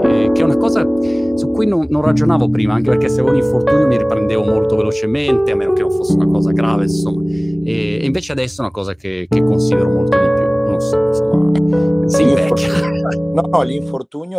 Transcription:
0.00 1.28 B3 medium
0.00 0.10 C#4 medium
0.00 1.28 E4 medium
0.00 0.22 F#4 soft
0.00 0.22 B4 medium
0.05 1.29 A4 medium
0.05 1.29 C#5 medium
0.10 1.31 D4 medium
2.05 2.59 B2 medium
2.05 2.60 A3 soft
2.05 2.60 D4 medium
2.88 3.29 A4 medium
3.27 3.69 B4 medium
3.67 4.44 C#5 loud
4.48 5.31 A4 medium
5.28 5.70 G4 medium
5.69 6.07 F#4 medium
6.09 7.26 E3 soft
6.09 7.26 G3 soft
6.09 7.27 D4 medium
9.31 11.29 B2 soft
9.31 11.30 A3 soft
9.31 11.30 D4 medium
9.31 9.74 A4 medium
9.72 10.14 B4 medium
10.12 10.96 C#5 loud
10.93 11.76 A4 medium
11.33 13.99 E3 medium
11.33 13.99 G3 soft
11.33 13.99 D4 medium
11.73 12.15 B4 medium
12.14 12.52 C#5 medium

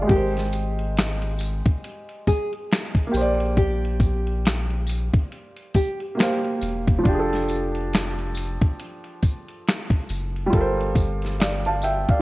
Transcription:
0.00 3.06 G#3 medium
0.00 0.11 D5 medium
0.00 0.12 F5 medium
0.00 0.11 G5 medium
0.00 0.11 A5 medium
0.07 1.62 G#1 medium
0.07 3.08 G4 medium
0.07 kick loud
0.07 closed hi-hat medium
0.11 1.19 G4 medium
0.11 3.11 A#4 medium
0.16 3.13 C5 medium
0.37 snare soft
0.37 closed hi-hat soft
0.52 closed hi-hat medium
0.52 tambourine soft
0.79 closed hi-hat soft
0.97 finger snap medium
0.97 snare loud
0.97 closed hi-hat medium
1.22 closed hi-hat soft
1.39 closed hi-hat medium
1.39 tambourine medium
1.66 kick medium
1.66 closed hi-hat medium
1.84 closed hi-hat medium
2.09 closed hi-hat soft
2.27 2.51 G#4 medium
2.27 kick medium
2.27 closed hi-hat medium
2.27 tambourine soft
2.53 closed hi-hat soft
2.71 finger snap medium
2.71 snare loud
2.71 closed hi-hat medium
2.95 kick medium
2.95 closed hi-hat soft
3.07 6.11 A#3 medium
3.12 5.10 A#1 loud
3.12 6.13 G4 medium
3.12 closed hi-hat medium
3.12 tambourine medium
3.17 6.15 C5 medium
3.21 6.18 D5 medium
3.40 closed hi-hat soft
3.57 4.67 G4 medium
3.57 kick medium
3.57 closed hi-hat medium
3.85 closed hi-hat soft
4.00 kick medium
4.00 closed hi-hat medium
4.00 tambourine soft
4.27 closed hi-hat soft
4.45 finger snap loud
4.45 snare loud
4.45 closed hi-hat medium
4.70 closed hi-hat soft
4.87 closed hi-hat medium
4.87 tambourine medium
5.14 kick loud
5.14 closed hi-hat medium
5.32 closed hi-hat medium
5.57 closed hi-hat soft
5.74 5.99 G4 medium
5.74 kick medium
5.74 closed hi-hat medium
5.74 tambourine soft
6.00 closed hi-hat soft
6.15 7.03 A#3 medium
6.15 7.05 G4 medium
6.19 7.06 C5 medium
6.19 7.07 F5 medium
6.19 finger snap medium
6.19 snare loud
6.19 closed hi-hat medium
6.45 closed hi-hat soft
6.61 7.01 E1 loud
6.61 closed hi-hat medium
6.61 tambourine medium
6.87 kick loud
6.87 closed hi-hat soft
6.98 10.45 F3 medium
7.03 8.58 F1 medium
7.03 10.48 D4 medium
7.03 kick loud
7.03 closed hi-hat medium
7.08 10.50 G4 medium
7.13 7.17 G#4 medium
7.19 10.51 A4 medium
7.33 snare soft
7.33 closed hi-hat soft
7.48 closed hi-hat medium
7.48 tambourine medium
7.75 closed hi-hat soft
7.93 finger snap medium
7.93 snare loud
7.93 closed hi-hat medium
8.19 closed hi-hat soft
8.35 closed hi-hat medium
8.35 tambourine medium
8.62 kick medium
8.62 closed hi-hat medium
8.80 closed hi-hat medium
9.04 closed hi-hat soft
9.22 kick medium
9.22 closed hi-hat medium
9.22 tambourine medium
9.48 closed hi-hat soft
9.67 finger snap medium
9.67 snare loud
9.67 closed hi-hat medium
9.90 kick medium
9.90 closed hi-hat soft
10.09 10.49 F#1 medium
10.09 closed hi-hat medium
10.09 tambourine medium
10.36 closed hi-hat soft
10.46 12.20 G3 medium
10.46 12.21 F4 medium
10.53 12.05 G1 loud
10.53 12.21 A4 medium
10.53 12.21 A#4 medium
10.53 kick loud
10.53 closed hi-hat medium
10.60 12.21 C5 medium
10.80 closed hi-hat soft
10.95 kick medium
10.95 closed hi-hat medium
10.95 tambourine soft
11.22 snare soft
11.22 closed hi-hat soft
11.40 11.65 D5 medium
11.40 11.65 F5 medium
11.40 finger snap loud
11.40 snare loud
11.40 closed hi-hat medium
11.66 11.83 F5 medium
11.66 11.83 A5 medium
11.66 closed hi-hat soft
11.82 12.08 E5 medium
11.82 12.08 G5 medium
11.82 closed hi-hat medium
11.82 tambourine medium
12.09 12.21 D5 medium
12.09 12.21 F5 medium
12.09 kick medium
12.09 closed hi-hat soft

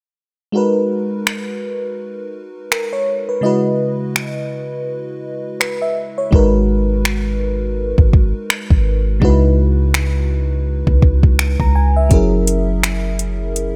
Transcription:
0.52 3.39 G#3 medium
0.52 3.39 D#4 medium
0.52 3.40 F#4 medium
0.52 2.68 A#4 medium
0.57 2.69 B4 medium
1.27 finger snap loud
2.72 2.91 A#4 medium
2.72 finger snap loud
2.93 3.27 C#5 medium
3.29 3.45 B4 medium
3.41 6.27 C#3 medium
3.41 6.28 G#3 medium
3.41 6.29 E4 medium
3.41 6.29 F#4 medium
3.41 6.28 D#5 medium
3.46 5.58 B4 medium
4.16 finger snap loud
5.60 5.80 B4 medium
5.60 finger snap loud
5.82 6.16 E5 medium
6.18 6.52 C#5 medium
6.31 7.94 G#1 loud
6.31 9.17 G#3 medium
6.31 9.18 D#4 medium
6.31 9.18 F#4 medium
6.31 9.19 A#4 medium
6.31 kick loud
6.36 9.19 B4 medium
7.05 finger snap loud
7.98 8.33 G#1 loud
7.98 kick medium
8.13 kick loud
8.50 finger snap loud
8.70 9.20 G#1 loud
8.70 kick medium
9.20 10.83 C#2 loud
9.20 12.06 C#3 medium
9.20 12.06 G#3 medium
9.20 12.07 D#4 medium
9.20 12.07 E4 medium
9.20 12.08 F#4 medium
9.20 kick medium
9.25 12.08 B4 medium
9.94 finger snap loud
10.87 11.57 C#2 loud
10.87 kick medium
11.02 kick loud
11.23 kick medium
11.39 finger snap loud
11.60 12.09 C#2 loud
11.60 11.74 A#5 medium
11.60 kick medium
11.75 11.95 G#5 medium
11.96 12.31 E5 medium
12.09 13.73 F#1 loud
12.09 13.76 F#3 medium
12.09 13.76 C#4 medium
12.09 13.76 E4 medium
12.09 13.76 G#4 medium
12.09 kick medium
12.09 closed hi-hat medium
12.14 13.76 A#4 medium
12.47 closed hi-hat medium
12.83 finger snap loud
12.83 closed hi-hat medium
13.19 closed hi-hat medium
13.56 closed hi-hat medium

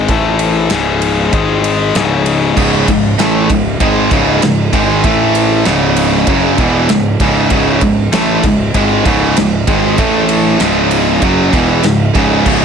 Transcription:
0.08 0.67 A1 loud
0.08 0.70 A2 loud
0.08 0.70 E3 loud
0.08 0.71 A3 loud
0.08 kick loud
0.08 ride medium
0.39 ride medium
0.70 1.29 C#1 loud
0.70 1.32 C#2 loud
0.70 1.32 G#2 loud
0.70 1.33 C#3 loud
0.70 snare loud
0.70 ride medium
1.02 ride medium
1.33 1.91 G#1 medium
1.33 1.94 G#2 loud
1.33 1.94 D#3 loud
1.33 1.95 G#3 loud
1.33 kick loud
1.33 ride loud
1.64 ride medium
1.95 2.53 C#1 loud
1.95 2.56 C#2 medium
1.95 2.56 G#2 loud
1.95 2.57 C#3 medium
1.95 snare loud
1.95 ride medium
2.26 ride medium
2.57 2.86 C#1 medium
2.57 2.87 C#2 medium
2.57 2.87 G#2 medium
2.57 2.87 C#3 medium
2.57 kick loud
2.57 crash medium
2.88 3.16 C#1 medium
2.88 3.13 C#2 medium
2.88 3.13 G#2 medium
2.88 kick loud
2.88 ride medium
3.19 3.47 A1 loud
3.19 3.49 A2 loud
3.19 3.49 E3 loud
3.19 3.49 A3 loud
3.19 snare loud
3.19 ride loud
3.50 3.78 C#1 medium
3.50 3.74 C#2 medium
3.50 3.74 G#2 medium
3.50 kick loud
3.50 ride medium
3.80 4.09 G#1 loud
3.80 4.10 G#2 medium
3.80 4.11 D#3 loud
3.80 4.11 G#3 loud
3.80 kick loud
3.80 ride loud
4.11 4.40 C#1 medium
4.11 4.41 C#2 loud
4.11 4.42 G#2 loud
4.11 4.42 C#3 loud
4.11 kick loud
4.11 ride medium
4.42 4.71 C#1 medium
4.42 4.68 C#2 medium
4.42 4.68 G#2 medium
4.42 snare loud
4.42 ride loud
4.73 5.02 G#1 medium
4.73 5.03 G#2 medium
4.73 5.03 D#3 medium
4.73 5.03 G#3 loud
4.73 kick loud
4.73 ride medium
5.04 5.62 A1 loud
5.04 5.65 A2 medium
5.04 5.65 E3 loud
5.04 5.65 A3 loud
5.04 kick loud
5.04 ride loud
5.35 ride medium
5.65 6.24 C#1 loud
5.65 6.26 C#2 loud
5.65 6.27 G#2 medium
5.65 6.27 C#3 loud
5.65 snare loud
5.65 ride medium
5.96 ride medium
6.27 6.56 F#1 medium
6.27 6.58 F#2 medium
6.27 6.58 C#3 loud
6.27 6.58 F#3 loud
6.27 kick loud
6.27 ride loud
6.58 6.87 E1 loud
6.58 6.89 E2 loud
6.58 6.89 B2 loud
6.58 6.89 E3 loud
6.58 kick loud
6.58 ride medium
6.89 7.18 C#1 medium
6.89 7.15 C#2 medium
6.89 7.15 G#2 medium
6.89 snare loud
6.89 ride loud
7.20 7.49 C#1 loud
7.20 7.50 C#2 loud
7.20 7.50 G#2 loud
7.20 7.51 C#3 loud
7.20 kick loud
7.20 ride medium
7.50 7.80 C#1 loud
7.50 7.80 C#2 medium
7.50 7.81 G#2 medium
7.50 7.81 C#3 loud
7.50 kick loud
7.50 ride medium
7.81 8.11 C#1 medium
7.81 8.07 C#2 medium
7.81 8.07 G#2 medium
7.81 kick loud
7.81 ride medium
8.12 8.42 A1 loud
8.12 8.43 A2 loud
8.12 8.43 E3 loud
8.12 8.43 A3 loud
8.12 snare loud
8.12 ride loud
8.43 8.73 C#1 medium
8.43 8.69 C#2 medium
8.43 8.69 G#2 medium
8.43 kick loud
8.43 ride medium
8.74 9.03 G#1 loud
8.74 9.04 G#2 loud
8.74 9.05 D#3 loud
8.74 9.05 G#3 loud
8.74 kick loud
8.74 ride loud
9.05 9.34 C#1 loud
9.05 9.35 C#2 loud
9.05 9.36 G#2 loud
9.05 9.36 C#3 loud
9.05 kick loud
9.05 ride medium
9.37 9.66 C#1 medium
9.37 9.61 C#2 medium
9.37 9.62 G#2 medium
9.37 snare loud
9.37 ride loud
9.67 9.96 G#1 loud
9.67 9.97 G#2 medium
9.67 9.98 D#3 loud
9.67 9.98 G#3 loud
9.67 kick loud
9.67 ride medium
9.98 10.56 A1 loud
9.98 10.59 A2 loud
9.98 10.60 E3 loud
9.98 10.60 A3 loud
9.98 kick loud
9.98 ride loud
10.29 ride medium
10.60 11.18 C#1 medium
10.60 11.21 C#2 loud
10.60 11.22 G#2 loud
10.60 11.21 C#3 loud
10.60 snare loud
10.60 ride loud
10.91 ride medium
11.22 11.51 F#1 loud
11.22 11.52 F#2 loud
11.22 11.53 C#3 loud
11.22 11.53 F#3 loud
11.22 kick medium
11.22 ride medium
11.53 11.82 E1 medium
11.53 11.83 E2 medium
11.53 11.84 B2 loud
11.53 11.84 E3 loud
11.53 kick loud
11.53 ride medium
11.83 12.13 C#1 medium
11.83 12.09 C#2 medium
11.83 12.10 G#2 medium
11.83 snare loud
11.83 ride loud
12.15 12.44 C#1 medium
12.15 12.45 C#2 medium
12.15 12.45 G#2 loud
12.15 12.46 C#3 loud
12.15 kick loud
12.15 ride medium
12.46 12.64 C#1 loud
12.46 12.64 C#2 medium
12.46 12.64 G#2 medium
12.46 12.64 C#3 loud
12.46 kick loud
12.46 crash medium

